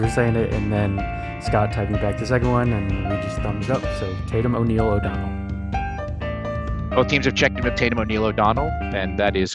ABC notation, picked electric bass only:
X:1
M:4/4
L:1/8
Q:1/4=127
K:Dphr
V:1 name="Picked electric bass" clef=bass
D,,2 F,,2 A,,,2 D,, C,,- | C,,2 C,, A,,, C,, A,,, D,,2 | G,,, G,,, A,,,3 G,,3 | G,,, G,,, A,,,3 G,,3 |
G,,, G,,, A,,,3 G,,3 |]